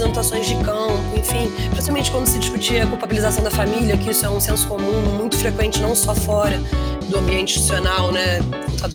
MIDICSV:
0, 0, Header, 1, 6, 480
1, 0, Start_track
1, 0, Key_signature, 2, "minor"
1, 0, Tempo, 556586
1, 43, Time_signature, 4, 2, 24, 8
1, 7691, End_track
2, 0, Start_track
2, 0, Title_t, "Clean electric guitar"
2, 0, Program_c, 0, 27
2, 44, Note_on_c, 0, 64, 75
2, 55, Note_on_c, 0, 66, 84
2, 58, Note_on_c, 0, 71, 95
2, 217, Note_off_c, 0, 64, 0
2, 222, Note_off_c, 0, 66, 0
2, 224, Note_off_c, 0, 71, 0
2, 280, Note_on_c, 0, 64, 69
2, 286, Note_on_c, 0, 66, 70
2, 298, Note_on_c, 0, 71, 83
2, 390, Note_off_c, 0, 71, 0
2, 391, Note_off_c, 0, 64, 0
2, 395, Note_off_c, 0, 66, 0
2, 400, Note_on_c, 0, 71, 68
2, 407, Note_on_c, 0, 66, 66
2, 417, Note_on_c, 0, 64, 56
2, 511, Note_off_c, 0, 71, 0
2, 515, Note_off_c, 0, 66, 0
2, 520, Note_off_c, 0, 64, 0
2, 766, Note_on_c, 0, 64, 90
2, 773, Note_on_c, 0, 66, 81
2, 780, Note_on_c, 0, 71, 89
2, 868, Note_off_c, 0, 71, 0
2, 880, Note_off_c, 0, 66, 0
2, 905, Note_off_c, 0, 64, 0
2, 1109, Note_on_c, 0, 71, 101
2, 1120, Note_on_c, 0, 66, 81
2, 1122, Note_on_c, 0, 64, 79
2, 1223, Note_off_c, 0, 64, 0
2, 1231, Note_off_c, 0, 66, 0
2, 1238, Note_off_c, 0, 71, 0
2, 1708, Note_on_c, 0, 64, 84
2, 1717, Note_on_c, 0, 66, 93
2, 1719, Note_on_c, 0, 71, 83
2, 1833, Note_off_c, 0, 71, 0
2, 1844, Note_off_c, 0, 66, 0
2, 1856, Note_off_c, 0, 64, 0
2, 1956, Note_on_c, 0, 59, 77
2, 1962, Note_on_c, 0, 66, 85
2, 1970, Note_on_c, 0, 69, 92
2, 2181, Note_off_c, 0, 59, 0
2, 2183, Note_off_c, 0, 66, 0
2, 2188, Note_off_c, 0, 69, 0
2, 2311, Note_on_c, 0, 69, 69
2, 2317, Note_on_c, 0, 66, 60
2, 2326, Note_on_c, 0, 59, 60
2, 2427, Note_off_c, 0, 69, 0
2, 2429, Note_off_c, 0, 59, 0
2, 2430, Note_off_c, 0, 66, 0
2, 2439, Note_on_c, 0, 59, 93
2, 2451, Note_on_c, 0, 66, 91
2, 2457, Note_on_c, 0, 69, 112
2, 2553, Note_off_c, 0, 69, 0
2, 2560, Note_off_c, 0, 66, 0
2, 2581, Note_off_c, 0, 59, 0
2, 2800, Note_on_c, 0, 69, 79
2, 2808, Note_on_c, 0, 66, 62
2, 2813, Note_on_c, 0, 59, 51
2, 2909, Note_off_c, 0, 59, 0
2, 2911, Note_off_c, 0, 69, 0
2, 2916, Note_off_c, 0, 66, 0
2, 3043, Note_on_c, 0, 69, 103
2, 3052, Note_on_c, 0, 66, 87
2, 3058, Note_on_c, 0, 59, 77
2, 3159, Note_off_c, 0, 59, 0
2, 3162, Note_off_c, 0, 66, 0
2, 3169, Note_on_c, 0, 59, 68
2, 3172, Note_on_c, 0, 66, 70
2, 3173, Note_off_c, 0, 69, 0
2, 3184, Note_on_c, 0, 69, 81
2, 3274, Note_off_c, 0, 69, 0
2, 3276, Note_off_c, 0, 59, 0
2, 3277, Note_off_c, 0, 66, 0
2, 3514, Note_on_c, 0, 69, 103
2, 3526, Note_on_c, 0, 66, 79
2, 3535, Note_on_c, 0, 59, 71
2, 3634, Note_off_c, 0, 59, 0
2, 3642, Note_off_c, 0, 69, 0
2, 3643, Note_off_c, 0, 66, 0
2, 3879, Note_on_c, 0, 62, 88
2, 3890, Note_on_c, 0, 67, 104
2, 3896, Note_on_c, 0, 69, 105
2, 4021, Note_off_c, 0, 62, 0
2, 4027, Note_off_c, 0, 67, 0
2, 4030, Note_off_c, 0, 69, 0
2, 4125, Note_on_c, 0, 62, 76
2, 4138, Note_on_c, 0, 67, 76
2, 4144, Note_on_c, 0, 69, 76
2, 4234, Note_off_c, 0, 62, 0
2, 4234, Note_off_c, 0, 69, 0
2, 4240, Note_off_c, 0, 67, 0
2, 4244, Note_on_c, 0, 69, 60
2, 4253, Note_on_c, 0, 67, 56
2, 4262, Note_on_c, 0, 62, 48
2, 4353, Note_off_c, 0, 69, 0
2, 4358, Note_off_c, 0, 67, 0
2, 4362, Note_off_c, 0, 62, 0
2, 4587, Note_on_c, 0, 62, 80
2, 4600, Note_on_c, 0, 67, 95
2, 4609, Note_on_c, 0, 69, 93
2, 4711, Note_off_c, 0, 69, 0
2, 4723, Note_off_c, 0, 67, 0
2, 4735, Note_off_c, 0, 62, 0
2, 4951, Note_on_c, 0, 69, 86
2, 4957, Note_on_c, 0, 67, 72
2, 4966, Note_on_c, 0, 62, 76
2, 5073, Note_off_c, 0, 62, 0
2, 5076, Note_off_c, 0, 67, 0
2, 5082, Note_off_c, 0, 69, 0
2, 5553, Note_on_c, 0, 62, 88
2, 5569, Note_on_c, 0, 67, 85
2, 5573, Note_on_c, 0, 69, 100
2, 5672, Note_off_c, 0, 69, 0
2, 5683, Note_off_c, 0, 67, 0
2, 5698, Note_off_c, 0, 62, 0
2, 5797, Note_on_c, 0, 62, 92
2, 5803, Note_on_c, 0, 69, 86
2, 5813, Note_on_c, 0, 73, 102
2, 6021, Note_off_c, 0, 62, 0
2, 6024, Note_off_c, 0, 69, 0
2, 6029, Note_off_c, 0, 73, 0
2, 6157, Note_on_c, 0, 73, 62
2, 6168, Note_on_c, 0, 69, 55
2, 6174, Note_on_c, 0, 62, 51
2, 6269, Note_off_c, 0, 62, 0
2, 6270, Note_off_c, 0, 73, 0
2, 6275, Note_off_c, 0, 69, 0
2, 6279, Note_on_c, 0, 62, 95
2, 6285, Note_on_c, 0, 69, 102
2, 6289, Note_on_c, 0, 73, 109
2, 6390, Note_off_c, 0, 73, 0
2, 6403, Note_off_c, 0, 69, 0
2, 6421, Note_off_c, 0, 62, 0
2, 6638, Note_on_c, 0, 73, 76
2, 6641, Note_on_c, 0, 69, 57
2, 6651, Note_on_c, 0, 62, 52
2, 6744, Note_off_c, 0, 62, 0
2, 6750, Note_off_c, 0, 73, 0
2, 6752, Note_off_c, 0, 69, 0
2, 6877, Note_on_c, 0, 73, 104
2, 6885, Note_on_c, 0, 69, 85
2, 6892, Note_on_c, 0, 62, 75
2, 6991, Note_off_c, 0, 62, 0
2, 6999, Note_off_c, 0, 69, 0
2, 7002, Note_on_c, 0, 62, 67
2, 7006, Note_off_c, 0, 73, 0
2, 7010, Note_on_c, 0, 69, 70
2, 7016, Note_on_c, 0, 73, 68
2, 7107, Note_off_c, 0, 73, 0
2, 7112, Note_off_c, 0, 62, 0
2, 7116, Note_off_c, 0, 69, 0
2, 7353, Note_on_c, 0, 73, 88
2, 7366, Note_on_c, 0, 69, 79
2, 7374, Note_on_c, 0, 62, 86
2, 7470, Note_off_c, 0, 62, 0
2, 7472, Note_off_c, 0, 69, 0
2, 7478, Note_off_c, 0, 73, 0
2, 7691, End_track
3, 0, Start_track
3, 0, Title_t, "French horn section"
3, 0, Program_c, 1, 60
3, 0, Note_on_c, 1, 50, 78
3, 0, Note_on_c, 1, 57, 75
3, 0, Note_on_c, 1, 59, 64
3, 0, Note_on_c, 1, 66, 81
3, 48, Note_on_c, 1, 64, 72
3, 1927, Note_off_c, 1, 59, 0
3, 1947, Note_off_c, 1, 64, 0
3, 1961, Note_on_c, 1, 67, 85
3, 1962, Note_on_c, 1, 59, 67
3, 3608, Note_off_c, 1, 66, 0
3, 3625, Note_off_c, 1, 67, 0
3, 3626, Note_off_c, 1, 59, 0
3, 3644, Note_on_c, 1, 67, 95
3, 3645, Note_on_c, 1, 64, 71
3, 3646, Note_on_c, 1, 55, 75
3, 5782, Note_off_c, 1, 64, 0
3, 5782, Note_off_c, 1, 67, 0
3, 5783, Note_off_c, 1, 55, 0
3, 5801, Note_on_c, 1, 61, 69
3, 5802, Note_on_c, 1, 66, 85
3, 5803, Note_on_c, 1, 59, 67
3, 7688, Note_off_c, 1, 50, 0
3, 7689, Note_off_c, 1, 57, 0
3, 7691, Note_off_c, 1, 59, 0
3, 7691, Note_off_c, 1, 61, 0
3, 7691, Note_off_c, 1, 66, 0
3, 7691, End_track
4, 0, Start_track
4, 0, Title_t, "Fingered electric bass"
4, 0, Program_c, 2, 33
4, 48, Note_on_c, 2, 33, 106
4, 213, Note_off_c, 2, 33, 0
4, 410, Note_on_c, 2, 33, 100
4, 574, Note_off_c, 2, 33, 0
4, 762, Note_on_c, 2, 30, 99
4, 929, Note_off_c, 2, 30, 0
4, 1123, Note_on_c, 2, 35, 85
4, 1206, Note_off_c, 2, 35, 0
4, 1364, Note_on_c, 2, 33, 95
4, 1447, Note_off_c, 2, 33, 0
4, 1482, Note_on_c, 2, 40, 90
4, 1649, Note_off_c, 2, 40, 0
4, 1724, Note_on_c, 2, 30, 100
4, 1890, Note_off_c, 2, 30, 0
4, 1959, Note_on_c, 2, 31, 111
4, 2127, Note_off_c, 2, 31, 0
4, 2323, Note_on_c, 2, 31, 113
4, 2490, Note_off_c, 2, 31, 0
4, 2684, Note_on_c, 2, 33, 87
4, 2851, Note_off_c, 2, 33, 0
4, 3043, Note_on_c, 2, 38, 98
4, 3126, Note_off_c, 2, 38, 0
4, 3284, Note_on_c, 2, 38, 99
4, 3367, Note_off_c, 2, 38, 0
4, 3397, Note_on_c, 2, 43, 115
4, 3482, Note_off_c, 2, 43, 0
4, 3648, Note_on_c, 2, 33, 111
4, 3730, Note_off_c, 2, 33, 0
4, 3763, Note_on_c, 2, 32, 79
4, 3877, Note_off_c, 2, 32, 0
4, 3877, Note_on_c, 2, 33, 115
4, 4046, Note_off_c, 2, 33, 0
4, 4245, Note_on_c, 2, 33, 114
4, 4411, Note_off_c, 2, 33, 0
4, 4602, Note_on_c, 2, 31, 98
4, 4769, Note_off_c, 2, 31, 0
4, 4962, Note_on_c, 2, 35, 87
4, 5046, Note_off_c, 2, 35, 0
4, 5199, Note_on_c, 2, 33, 104
4, 5284, Note_off_c, 2, 33, 0
4, 5321, Note_on_c, 2, 40, 95
4, 5488, Note_off_c, 2, 40, 0
4, 5563, Note_on_c, 2, 34, 99
4, 5729, Note_off_c, 2, 34, 0
4, 5798, Note_on_c, 2, 35, 107
4, 5967, Note_off_c, 2, 35, 0
4, 6168, Note_on_c, 2, 35, 100
4, 6333, Note_off_c, 2, 35, 0
4, 6520, Note_on_c, 2, 38, 98
4, 6688, Note_off_c, 2, 38, 0
4, 6882, Note_on_c, 2, 42, 92
4, 6965, Note_off_c, 2, 42, 0
4, 7118, Note_on_c, 2, 42, 95
4, 7203, Note_off_c, 2, 42, 0
4, 7245, Note_on_c, 2, 47, 118
4, 7327, Note_off_c, 2, 47, 0
4, 7482, Note_on_c, 2, 35, 90
4, 7565, Note_off_c, 2, 35, 0
4, 7600, Note_on_c, 2, 32, 92
4, 7684, Note_off_c, 2, 32, 0
4, 7691, End_track
5, 0, Start_track
5, 0, Title_t, "Muted clean electric guitar strokes"
5, 640, Note_on_c, 9, 29, 47
5, 726, Note_off_c, 9, 29, 0
5, 878, Note_on_c, 9, 29, 49
5, 964, Note_off_c, 9, 29, 0
5, 994, Note_on_c, 9, 29, 43
5, 1081, Note_off_c, 9, 29, 0
5, 1233, Note_on_c, 9, 29, 36
5, 1319, Note_off_c, 9, 29, 0
5, 1353, Note_on_c, 9, 29, 43
5, 1440, Note_off_c, 9, 29, 0
5, 1596, Note_on_c, 9, 29, 44
5, 1682, Note_off_c, 9, 29, 0
5, 1843, Note_on_c, 9, 29, 43
5, 1929, Note_off_c, 9, 29, 0
5, 2199, Note_on_c, 9, 29, 43
5, 2285, Note_off_c, 9, 29, 0
5, 2563, Note_on_c, 9, 29, 50
5, 2650, Note_off_c, 9, 29, 0
5, 2680, Note_on_c, 9, 29, 54
5, 2766, Note_off_c, 9, 29, 0
5, 2919, Note_on_c, 9, 29, 45
5, 3006, Note_off_c, 9, 29, 0
5, 3284, Note_on_c, 9, 29, 53
5, 3371, Note_off_c, 9, 29, 0
5, 3404, Note_on_c, 9, 29, 41
5, 3491, Note_off_c, 9, 29, 0
5, 3637, Note_on_c, 9, 29, 42
5, 3724, Note_off_c, 9, 29, 0
5, 3762, Note_on_c, 9, 29, 49
5, 3849, Note_off_c, 9, 29, 0
5, 4478, Note_on_c, 9, 29, 50
5, 4564, Note_off_c, 9, 29, 0
5, 4721, Note_on_c, 9, 29, 40
5, 4807, Note_off_c, 9, 29, 0
5, 4842, Note_on_c, 9, 29, 42
5, 4929, Note_off_c, 9, 29, 0
5, 5084, Note_on_c, 9, 29, 46
5, 5170, Note_off_c, 9, 29, 0
5, 5203, Note_on_c, 9, 29, 57
5, 5289, Note_off_c, 9, 29, 0
5, 5323, Note_on_c, 9, 29, 37
5, 5409, Note_off_c, 9, 29, 0
5, 5447, Note_on_c, 9, 29, 57
5, 5533, Note_off_c, 9, 29, 0
5, 5682, Note_on_c, 9, 29, 50
5, 5769, Note_off_c, 9, 29, 0
5, 6044, Note_on_c, 9, 29, 51
5, 6130, Note_off_c, 9, 29, 0
5, 6400, Note_on_c, 9, 29, 47
5, 6487, Note_off_c, 9, 29, 0
5, 6523, Note_on_c, 9, 29, 33
5, 6609, Note_off_c, 9, 29, 0
5, 6754, Note_on_c, 9, 29, 48
5, 6840, Note_off_c, 9, 29, 0
5, 7118, Note_on_c, 9, 29, 52
5, 7204, Note_off_c, 9, 29, 0
5, 7248, Note_on_c, 9, 29, 35
5, 7334, Note_off_c, 9, 29, 0
5, 7603, Note_on_c, 9, 29, 49
5, 7689, Note_off_c, 9, 29, 0
5, 7691, End_track
6, 0, Start_track
6, 0, Title_t, "Drums"
6, 48, Note_on_c, 9, 36, 115
6, 52, Note_on_c, 9, 42, 66
6, 60, Note_on_c, 9, 62, 34
6, 60, Note_on_c, 9, 64, 80
6, 134, Note_off_c, 9, 36, 0
6, 139, Note_off_c, 9, 42, 0
6, 146, Note_off_c, 9, 62, 0
6, 146, Note_off_c, 9, 64, 0
6, 294, Note_on_c, 9, 63, 90
6, 297, Note_on_c, 9, 46, 78
6, 381, Note_off_c, 9, 63, 0
6, 383, Note_off_c, 9, 46, 0
6, 523, Note_on_c, 9, 36, 112
6, 523, Note_on_c, 9, 42, 79
6, 532, Note_on_c, 9, 38, 115
6, 540, Note_on_c, 9, 62, 39
6, 540, Note_on_c, 9, 63, 61
6, 609, Note_off_c, 9, 36, 0
6, 609, Note_off_c, 9, 42, 0
6, 619, Note_off_c, 9, 38, 0
6, 627, Note_off_c, 9, 62, 0
6, 627, Note_off_c, 9, 63, 0
6, 760, Note_on_c, 9, 46, 67
6, 772, Note_on_c, 9, 62, 32
6, 772, Note_on_c, 9, 63, 71
6, 847, Note_off_c, 9, 46, 0
6, 858, Note_off_c, 9, 62, 0
6, 858, Note_off_c, 9, 63, 0
6, 891, Note_on_c, 9, 38, 43
6, 977, Note_off_c, 9, 38, 0
6, 1006, Note_on_c, 9, 36, 120
6, 1007, Note_on_c, 9, 42, 70
6, 1012, Note_on_c, 9, 62, 35
6, 1092, Note_off_c, 9, 36, 0
6, 1093, Note_off_c, 9, 42, 0
6, 1098, Note_off_c, 9, 62, 0
6, 1244, Note_on_c, 9, 46, 66
6, 1247, Note_on_c, 9, 62, 42
6, 1247, Note_on_c, 9, 63, 94
6, 1331, Note_off_c, 9, 46, 0
6, 1334, Note_off_c, 9, 62, 0
6, 1334, Note_off_c, 9, 63, 0
6, 1484, Note_on_c, 9, 36, 109
6, 1488, Note_on_c, 9, 38, 113
6, 1488, Note_on_c, 9, 42, 49
6, 1570, Note_off_c, 9, 36, 0
6, 1574, Note_off_c, 9, 38, 0
6, 1574, Note_off_c, 9, 42, 0
6, 1725, Note_on_c, 9, 64, 94
6, 1726, Note_on_c, 9, 46, 74
6, 1811, Note_off_c, 9, 64, 0
6, 1812, Note_off_c, 9, 46, 0
6, 1961, Note_on_c, 9, 36, 108
6, 1964, Note_on_c, 9, 42, 72
6, 1971, Note_on_c, 9, 62, 33
6, 1971, Note_on_c, 9, 64, 75
6, 2047, Note_off_c, 9, 36, 0
6, 2051, Note_off_c, 9, 42, 0
6, 2057, Note_off_c, 9, 62, 0
6, 2057, Note_off_c, 9, 64, 0
6, 2210, Note_on_c, 9, 62, 43
6, 2210, Note_on_c, 9, 63, 93
6, 2213, Note_on_c, 9, 46, 80
6, 2296, Note_off_c, 9, 62, 0
6, 2296, Note_off_c, 9, 63, 0
6, 2299, Note_off_c, 9, 46, 0
6, 2436, Note_on_c, 9, 42, 69
6, 2437, Note_on_c, 9, 36, 121
6, 2446, Note_on_c, 9, 38, 113
6, 2456, Note_on_c, 9, 62, 42
6, 2456, Note_on_c, 9, 63, 54
6, 2522, Note_off_c, 9, 42, 0
6, 2523, Note_off_c, 9, 36, 0
6, 2532, Note_off_c, 9, 38, 0
6, 2543, Note_off_c, 9, 62, 0
6, 2543, Note_off_c, 9, 63, 0
6, 2675, Note_on_c, 9, 46, 61
6, 2686, Note_on_c, 9, 62, 30
6, 2686, Note_on_c, 9, 63, 74
6, 2761, Note_off_c, 9, 46, 0
6, 2772, Note_off_c, 9, 62, 0
6, 2772, Note_off_c, 9, 63, 0
6, 2805, Note_on_c, 9, 38, 42
6, 2891, Note_off_c, 9, 38, 0
6, 2912, Note_on_c, 9, 42, 75
6, 2918, Note_on_c, 9, 36, 120
6, 2926, Note_on_c, 9, 62, 32
6, 2998, Note_off_c, 9, 42, 0
6, 3005, Note_off_c, 9, 36, 0
6, 3013, Note_off_c, 9, 62, 0
6, 3156, Note_on_c, 9, 46, 69
6, 3163, Note_on_c, 9, 62, 43
6, 3163, Note_on_c, 9, 63, 90
6, 3243, Note_off_c, 9, 46, 0
6, 3249, Note_off_c, 9, 62, 0
6, 3249, Note_off_c, 9, 63, 0
6, 3396, Note_on_c, 9, 38, 113
6, 3396, Note_on_c, 9, 42, 53
6, 3399, Note_on_c, 9, 36, 108
6, 3482, Note_off_c, 9, 38, 0
6, 3483, Note_off_c, 9, 42, 0
6, 3485, Note_off_c, 9, 36, 0
6, 3641, Note_on_c, 9, 62, 47
6, 3641, Note_on_c, 9, 64, 98
6, 3642, Note_on_c, 9, 46, 67
6, 3727, Note_off_c, 9, 62, 0
6, 3727, Note_off_c, 9, 64, 0
6, 3728, Note_off_c, 9, 46, 0
6, 3876, Note_on_c, 9, 42, 69
6, 3878, Note_on_c, 9, 36, 108
6, 3892, Note_on_c, 9, 62, 37
6, 3892, Note_on_c, 9, 64, 76
6, 3963, Note_off_c, 9, 42, 0
6, 3965, Note_off_c, 9, 36, 0
6, 3978, Note_off_c, 9, 62, 0
6, 3978, Note_off_c, 9, 64, 0
6, 4126, Note_on_c, 9, 46, 87
6, 4134, Note_on_c, 9, 62, 36
6, 4134, Note_on_c, 9, 63, 82
6, 4213, Note_off_c, 9, 46, 0
6, 4220, Note_off_c, 9, 62, 0
6, 4220, Note_off_c, 9, 63, 0
6, 4357, Note_on_c, 9, 42, 81
6, 4358, Note_on_c, 9, 36, 112
6, 4367, Note_on_c, 9, 38, 118
6, 4375, Note_on_c, 9, 62, 39
6, 4375, Note_on_c, 9, 63, 58
6, 4443, Note_off_c, 9, 42, 0
6, 4444, Note_off_c, 9, 36, 0
6, 4453, Note_off_c, 9, 38, 0
6, 4461, Note_off_c, 9, 62, 0
6, 4461, Note_off_c, 9, 63, 0
6, 4597, Note_on_c, 9, 46, 68
6, 4607, Note_on_c, 9, 62, 35
6, 4607, Note_on_c, 9, 63, 62
6, 4607, Note_on_c, 9, 64, 74
6, 4683, Note_off_c, 9, 46, 0
6, 4693, Note_off_c, 9, 62, 0
6, 4693, Note_off_c, 9, 63, 0
6, 4693, Note_off_c, 9, 64, 0
6, 4725, Note_on_c, 9, 38, 37
6, 4811, Note_off_c, 9, 38, 0
6, 4835, Note_on_c, 9, 42, 66
6, 4841, Note_on_c, 9, 36, 126
6, 4921, Note_off_c, 9, 42, 0
6, 4927, Note_off_c, 9, 36, 0
6, 5075, Note_on_c, 9, 63, 95
6, 5078, Note_on_c, 9, 46, 63
6, 5161, Note_off_c, 9, 63, 0
6, 5164, Note_off_c, 9, 46, 0
6, 5321, Note_on_c, 9, 38, 111
6, 5322, Note_on_c, 9, 36, 105
6, 5322, Note_on_c, 9, 42, 53
6, 5330, Note_on_c, 9, 62, 38
6, 5408, Note_off_c, 9, 36, 0
6, 5408, Note_off_c, 9, 38, 0
6, 5408, Note_off_c, 9, 42, 0
6, 5416, Note_off_c, 9, 62, 0
6, 5554, Note_on_c, 9, 64, 95
6, 5566, Note_on_c, 9, 46, 76
6, 5641, Note_off_c, 9, 64, 0
6, 5652, Note_off_c, 9, 46, 0
6, 5800, Note_on_c, 9, 62, 34
6, 5800, Note_on_c, 9, 64, 70
6, 5801, Note_on_c, 9, 36, 123
6, 5802, Note_on_c, 9, 42, 68
6, 5886, Note_off_c, 9, 62, 0
6, 5886, Note_off_c, 9, 64, 0
6, 5888, Note_off_c, 9, 36, 0
6, 5888, Note_off_c, 9, 42, 0
6, 6046, Note_on_c, 9, 62, 41
6, 6046, Note_on_c, 9, 63, 86
6, 6047, Note_on_c, 9, 46, 83
6, 6133, Note_off_c, 9, 46, 0
6, 6133, Note_off_c, 9, 62, 0
6, 6133, Note_off_c, 9, 63, 0
6, 6275, Note_on_c, 9, 42, 82
6, 6278, Note_on_c, 9, 36, 110
6, 6284, Note_on_c, 9, 38, 120
6, 6286, Note_on_c, 9, 62, 42
6, 6286, Note_on_c, 9, 63, 62
6, 6361, Note_off_c, 9, 42, 0
6, 6364, Note_off_c, 9, 36, 0
6, 6371, Note_off_c, 9, 38, 0
6, 6373, Note_off_c, 9, 62, 0
6, 6373, Note_off_c, 9, 63, 0
6, 6520, Note_on_c, 9, 46, 64
6, 6522, Note_on_c, 9, 63, 70
6, 6606, Note_off_c, 9, 46, 0
6, 6608, Note_off_c, 9, 63, 0
6, 6647, Note_on_c, 9, 38, 42
6, 6733, Note_off_c, 9, 38, 0
6, 6759, Note_on_c, 9, 62, 31
6, 6760, Note_on_c, 9, 42, 78
6, 6761, Note_on_c, 9, 36, 116
6, 6846, Note_off_c, 9, 42, 0
6, 6846, Note_off_c, 9, 62, 0
6, 6848, Note_off_c, 9, 36, 0
6, 6989, Note_on_c, 9, 62, 40
6, 6989, Note_on_c, 9, 63, 92
6, 7004, Note_on_c, 9, 46, 67
6, 7076, Note_off_c, 9, 62, 0
6, 7076, Note_off_c, 9, 63, 0
6, 7091, Note_off_c, 9, 46, 0
6, 7245, Note_on_c, 9, 36, 107
6, 7247, Note_on_c, 9, 38, 122
6, 7247, Note_on_c, 9, 42, 57
6, 7331, Note_off_c, 9, 36, 0
6, 7333, Note_off_c, 9, 38, 0
6, 7334, Note_off_c, 9, 42, 0
6, 7483, Note_on_c, 9, 64, 99
6, 7486, Note_on_c, 9, 46, 78
6, 7569, Note_off_c, 9, 64, 0
6, 7572, Note_off_c, 9, 46, 0
6, 7691, End_track
0, 0, End_of_file